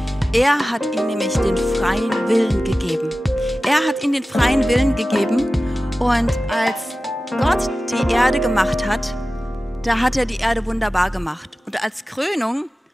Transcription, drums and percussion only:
0.07 closed hi-hat soft
0.22 kick medium
0.22 cross-stick soft
0.22 closed hi-hat medium
0.45 closed hi-hat soft
0.59 cross-stick loud
0.59 closed hi-hat medium
0.83 closed hi-hat soft
0.97 closed hi-hat medium
1.20 closed hi-hat soft
1.35 kick medium
1.35 closed hi-hat medium
1.59 closed hi-hat soft
1.75 closed hi-hat medium
1.97 closed hi-hat soft
2.12 cross-stick loud
2.12 closed hi-hat medium
2.35 closed hi-hat soft
2.50 kick loud
2.50 closed hi-hat medium
2.72 kick medium
2.72 closed hi-hat soft
2.89 closed hi-hat medium
3.11 closed hi-hat soft
3.26 kick medium
3.26 closed hi-hat medium
3.49 closed hi-hat soft
3.64 cross-stick medium
3.64 closed hi-hat medium
3.87 closed hi-hat soft
4.01 closed hi-hat medium
4.24 closed hi-hat soft
4.39 kick medium
4.39 closed hi-hat medium
4.63 closed hi-hat soft
4.76 kick medium
4.76 closed hi-hat medium
5.01 closed hi-hat soft
5.16 cross-stick medium
5.16 closed hi-hat medium
5.38 closed hi-hat soft
5.54 kick medium
5.54 closed hi-hat medium
5.76 closed hi-hat soft
5.92 closed hi-hat medium
6.15 closed hi-hat soft
6.29 kick medium
6.29 cross-stick soft
6.29 closed hi-hat medium
6.52 closed hi-hat soft
6.67 cross-stick loud
6.67 closed hi-hat medium
6.90 closed hi-hat soft
7.04 closed hi-hat medium
7.27 closed hi-hat soft
7.42 kick medium
8.03 kick medium

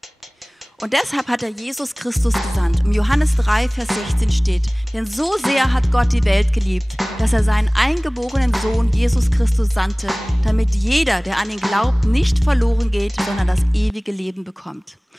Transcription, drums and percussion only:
0.03 closed hi-hat medium
0.23 closed hi-hat medium
0.42 closed hi-hat medium
0.61 closed hi-hat medium
0.80 closed hi-hat medium
1.00 closed hi-hat medium
1.19 closed hi-hat medium
1.39 closed hi-hat medium
1.58 closed hi-hat medium
1.77 closed hi-hat medium
1.96 closed hi-hat medium
2.16 kick medium
2.16 closed hi-hat medium
2.35 snare loud
2.35 clap medium
2.35 closed hi-hat medium
2.55 kick medium
2.55 closed hi-hat medium
2.74 kick medium
2.74 closed hi-hat medium
2.94 closed hi-hat medium
3.13 kick loud
3.13 closed hi-hat medium
3.13 crash medium
3.32 closed hi-hat medium
3.51 closed hi-hat medium
3.71 closed hi-hat medium
3.80 closed hi-hat medium
3.90 snare loud
3.90 clap medium
3.90 closed hi-hat loud
4.09 kick medium
4.09 closed hi-hat medium
4.29 kick loud
4.29 closed hi-hat medium
4.49 open hi-hat medium
4.68 closed hi-hat medium
4.87 closed hi-hat medium
5.06 closed hi-hat soft
5.13 closed hi-hat medium
5.19 closed hi-hat medium
5.26 closed hi-hat soft
5.32 closed hi-hat medium
5.39 closed hi-hat medium
5.45 snare loud
5.45 clap medium
5.45 closed hi-hat medium
5.64 kick medium
5.64 closed hi-hat medium
5.84 kick medium
5.84 closed hi-hat medium
6.03 kick loud
6.03 closed hi-hat medium
6.13 kick medium
6.23 kick loud
6.23 closed hi-hat medium
6.42 closed hi-hat medium
6.61 closed hi-hat medium
6.81 closed hi-hat medium
6.90 closed hi-hat medium
6.99 snare loud
6.99 clap medium
6.99 closed hi-hat loud
7.19 kick medium
7.19 closed hi-hat medium
7.38 kick loud
7.38 closed hi-hat medium
7.58 open hi-hat medium
7.77 closed hi-hat medium
7.97 closed hi-hat medium
8.16 closed hi-hat soft
8.23 closed hi-hat medium
8.29 closed hi-hat medium
8.35 kick medium
8.35 closed hi-hat medium
8.42 closed hi-hat medium
8.48 closed hi-hat soft
8.54 snare loud
8.54 clap medium
8.54 closed hi-hat loud
8.74 kick medium
8.74 closed hi-hat medium
8.93 kick medium
8.93 closed hi-hat medium
9.13 kick loud
9.13 closed hi-hat medium
9.13 open hi-hat medium
9.18 closed hi-hat medium
9.22 kick loud
9.22 closed hi-hat soft
9.27 closed hi-hat soft
9.32 kick loud
9.32 closed hi-hat medium
9.52 closed hi-hat medium
9.70 closed hi-hat medium
9.90 closed hi-hat medium
10.00 closed hi-hat medium
10.09 snare loud
10.09 clap medium
10.09 closed hi-hat medium
10.29 kick medium
10.29 closed hi-hat medium
10.48 kick medium
10.48 closed hi-hat medium
10.68 open hi-hat medium
10.87 closed hi-hat medium
11.06 closed hi-hat medium
11.26 closed hi-hat soft
11.32 closed hi-hat medium
11.39 closed hi-hat medium
11.45 closed hi-hat soft
11.51 closed hi-hat medium
11.58 closed hi-hat medium
11.64 snare loud
11.64 clap medium
11.64 closed hi-hat medium
11.84 kick medium
11.84 closed hi-hat medium
12.03 kick medium
12.03 closed hi-hat medium
12.22 kick loud
12.22 closed hi-hat medium
12.32 kick loud
12.42 kick loud
12.42 closed hi-hat medium
12.61 closed hi-hat medium
12.80 closed hi-hat medium
13.00 closed hi-hat soft
13.10 closed hi-hat medium
13.19 snare loud
13.19 clap medium
13.19 closed hi-hat loud
13.39 kick medium
13.39 closed hi-hat medium
13.58 kick loud
13.58 closed hi-hat medium
13.78 open hi-hat medium

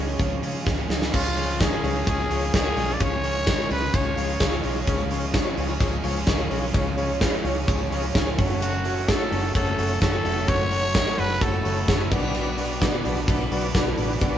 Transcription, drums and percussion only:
0.20 kick loud
0.20 closed hi-hat medium
0.43 open hi-hat medium
0.67 kick loud
0.67 snare medium
0.90 snare medium
1.02 snare medium
1.14 kick loud
1.14 crash loud
1.37 open hi-hat medium
1.61 kick loud
1.61 snare loud
1.61 hi-hat pedal medium
1.61 ride medium
1.84 open hi-hat medium
2.07 kick loud
2.07 hi-hat pedal medium
2.07 ride medium
2.31 open hi-hat medium
2.54 kick loud
2.54 snare loud
2.54 hi-hat pedal medium
2.54 ride medium
2.77 open hi-hat medium
3.00 kick loud
3.00 hi-hat pedal medium
3.00 ride medium
3.23 open hi-hat medium
3.47 kick loud
3.47 snare loud
3.47 hi-hat pedal medium
3.47 ride medium
3.71 open hi-hat medium
3.94 kick loud
3.94 hi-hat pedal medium
3.94 ride medium
4.17 open hi-hat medium
4.40 kick loud
4.40 snare loud
4.40 hi-hat pedal medium
4.40 ride medium
4.64 open hi-hat medium
4.87 kick loud
4.87 hi-hat pedal medium
4.87 ride medium
5.11 open hi-hat medium
5.34 kick loud
5.34 snare loud
5.34 hi-hat pedal medium
5.34 ride medium
5.57 open hi-hat medium
5.80 kick loud
5.80 hi-hat pedal medium
5.80 ride medium
6.04 open hi-hat medium
6.27 kick loud
6.27 snare loud
6.27 hi-hat pedal medium
6.27 ride medium
6.51 open hi-hat medium
6.74 kick loud
6.74 hi-hat pedal medium
6.74 ride medium
6.98 open hi-hat medium
7.21 kick loud
7.21 snare loud
7.21 hi-hat pedal medium
7.21 ride medium
7.45 open hi-hat medium
7.68 kick loud
7.68 hi-hat pedal medium
7.68 ride medium
7.92 open hi-hat medium
8.15 kick loud
8.15 snare loud
8.15 hi-hat pedal medium
8.15 ride medium
8.38 kick loud
8.38 open hi-hat medium
8.62 hi-hat pedal medium
8.62 ride medium
8.85 open hi-hat medium
9.08 kick loud
9.08 snare loud
9.08 hi-hat pedal medium
9.08 ride medium
9.32 open hi-hat medium
9.55 kick loud
9.55 hi-hat pedal medium
9.55 ride medium
9.79 open hi-hat medium
10.02 kick loud
10.02 snare loud
10.02 ride medium
10.25 open hi-hat medium
10.48 kick loud
10.48 hi-hat pedal medium
10.48 ride medium
10.72 open hi-hat medium
10.95 kick loud
10.95 snare loud
10.95 hi-hat pedal medium
10.95 ride medium
11.18 open hi-hat medium
11.41 kick loud
11.41 hi-hat pedal medium
11.41 ride medium
11.65 open hi-hat medium
11.88 kick loud
11.88 snare loud
11.88 hi-hat pedal medium
11.88 ride medium
12.12 kick loud
12.12 crash medium
12.34 hi-hat pedal medium
12.34 ride medium
12.58 open hi-hat medium
12.82 kick loud
12.82 snare loud
12.82 hi-hat pedal medium
12.82 ride medium
13.05 open hi-hat medium
13.28 kick loud
13.28 hi-hat pedal medium
13.28 ride medium
13.52 open hi-hat medium
13.75 kick loud
13.75 snare loud
13.75 hi-hat pedal medium
13.75 ride medium
13.98 open hi-hat medium
14.21 kick loud
14.21 hi-hat pedal medium
14.21 ride medium

